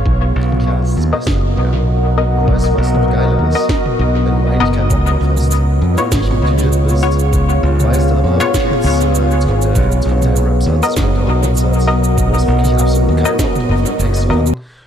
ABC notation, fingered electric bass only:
X:1
M:4/4
L:1/8
Q:"Swing 16ths" 1/4=99
K:Cblyd
V:1 name="Fingered electric bass" clef=bass
C,, C,,2 E,, G,,, C,,3- | C,, C,,2 E,, z C,,2 G,,, | D,, D,,2 F,, A,,, D,,3- | D,, D,,2 F,, z D,,2 A,,, |
C,, C,,2 E,, G,,, C,,3- | C,, C,,2 E,, z G,,, G,,, E,, |]